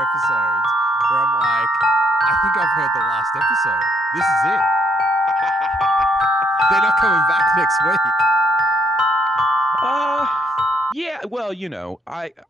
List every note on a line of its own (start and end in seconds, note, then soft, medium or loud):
0.00 0.23 A#5 medium
0.00 1.43 C6 medium
0.00 0.22 F6 medium
0.23 1.03 A#5 medium
0.23 1.05 F6 medium
0.65 0.99 D6 medium
1.01 1.83 A#5 medium
1.01 1.43 D6 medium
1.41 1.83 E6 medium
1.41 1.83 A#6 medium
1.81 2.62 A5 medium
1.81 2.23 F6 medium
2.21 2.63 C6 medium
2.21 2.62 G6 medium
2.62 3.40 A#5 medium
2.62 3.44 A6 medium
3.01 4.20 E6 medium
3.41 4.20 A#5 medium
3.41 4.23 G6 medium
3.81 4.21 A#6 medium
4.20 4.99 G5 medium
4.20 5.76 F6 medium
4.60 6.21 A5 medium
5.00 5.80 G5 medium
5.39 6.61 A6 medium
5.81 6.61 G5 medium
5.81 5.99 D6 medium
6.20 6.62 E6 medium
6.20 6.61 G6 medium
6.60 7.39 A5 medium
6.60 7.02 F6 medium
7.00 8.59 D6 medium
7.00 7.42 G6 medium
7.40 8.19 A5 medium
7.40 8.22 A6 medium
7.80 8.18 F6 medium
8.19 8.99 A5 medium
8.19 9.01 F6 medium
8.59 8.99 A6 medium
8.99 9.38 C6 medium
8.99 9.40 E6 medium
9.38 9.77 C6 medium
9.38 10.92 D6 medium
9.78 10.57 C6 medium
10.18 10.58 E6 medium
10.58 10.92 C6 medium
10.58 10.92 E6 medium